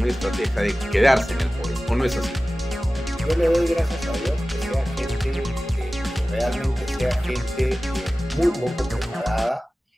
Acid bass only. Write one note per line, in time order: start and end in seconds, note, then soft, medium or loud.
0.21 0.47 C#4 medium
0.45 0.55 A#2 medium
0.81 0.94 G#3 medium
0.93 1.06 A#2 medium
1.05 1.11 C#3 loud
1.17 1.23 A#3 loud
1.29 1.42 A#3 medium
1.40 1.54 A#2 medium
1.52 1.62 C#3 medium
1.64 1.71 A#1 medium
1.88 1.94 A#2 medium
2.12 2.37 C#4 medium
2.35 2.45 A#2 medium
2.71 2.85 G#3 medium
2.83 2.97 A#2 medium
2.95 3.02 C#3 loud
3.07 3.17 C#4 medium
3.19 3.25 A#2 loud
3.31 3.41 A#2 medium
3.43 3.49 F3 loud
3.55 3.61 A#2 medium
3.78 3.85 A#2 medium
4.02 4.27 C#4 medium
4.26 4.36 A#2 medium
4.62 4.75 G#3 medium
4.74 4.87 A#2 medium
4.85 4.92 C#3 loud
4.97 5.07 C#4 medium
5.09 5.16 A#2 loud
5.21 5.31 A#2 medium
5.33 5.40 F3 loud
5.45 5.52 A#2 medium
5.69 5.75 A#2 medium
5.93 6.18 C#4 medium
6.16 6.26 A#2 medium
6.52 6.66 G#3 medium
6.64 6.78 A#2 medium
6.76 6.83 C#3 loud
6.88 6.98 C#4 medium
7.00 7.06 A#2 loud
7.12 7.22 A#2 medium
7.24 7.30 F3 loud
7.36 7.42 A#2 medium
7.59 7.66 A#2 medium
7.83 8.08 C#4 medium
8.07 8.17 A#2 medium
8.43 8.56 G#3 medium
8.55 8.68 A#2 medium
8.67 8.73 C#3 loud
8.78 8.88 C#4 medium
8.90 8.97 A#2 loud
9.02 9.12 A#2 medium
9.14 9.21 F3 loud
9.26 9.33 A#2 medium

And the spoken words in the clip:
una estrategia de quedarse en el poder. ¿O no es así? Yo le doy gracias a Dios que sea gente, eh, que realmente sea gente muy poco preparada